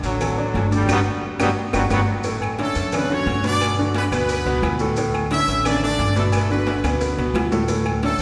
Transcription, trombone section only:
0.05 D3 F#3
0.73 D3 G3
0.90 F#3 G3 B3
1.41 F#3 G3 B3
1.75 F#3 G3 B3
1.92 F#3 G3 B3

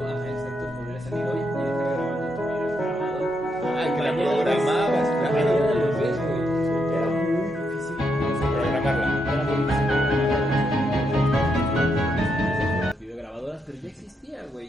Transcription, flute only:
Already playing: E5
0.24 D#5
1.12 E5
1.33 E5
1.55 E5
1.76 E5
1.97 E5
2.17 E5
2.37 E5
2.57 E5
2.79 F#5
2.99 F#5
3.20 F#5
3.41 F#5
3.62 F#5
3.83 F#5
4.04 F#5
4.25 F#5
4.46 E5
4.88 E5
5.29 E5
5.73 D#5
6.18 E5

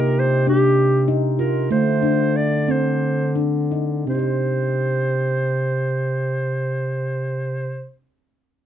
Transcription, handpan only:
Already playing: D#4
0.47 D4
1.08 D#4
1.39 F4
1.71 A3
2.02 D4
2.68 C4
3.35 D4
3.71 D#4
4.07 C4 D#4
4.15 G4 C5

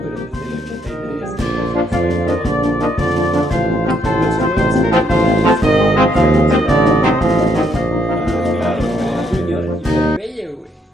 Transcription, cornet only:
Already playing: D#4
0.87 D#5
1.22 G5
1.40 D5
1.75 F5
1.92 F5
2.28 D#5
2.45 D5
2.82 D#5
2.99 D5
3.34 D5
3.50 F5
3.86 C5
4.05 A4
4.39 C5
4.58 C5
4.83 A#4
4.91 A4
5.09 F5
5.46 A5
5.62 D#5
5.98 F5
6.15 F5
6.51 D#5
6.68 D5
7.03 C5
7.20 F5
7.55 D#5
7.73 F5
9.85 D#4

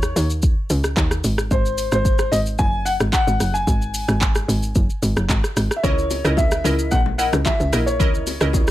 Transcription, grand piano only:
Already playing: C#5
1.51 C5
1.92 C5
2.32 D#5
2.59 G#5
2.85 F#5
3.12 F#5
3.54 G#5
5.76 E5
5.83 C#5
6.37 E5
6.91 F#5
7.18 F#5
7.45 E5
7.86 C#5

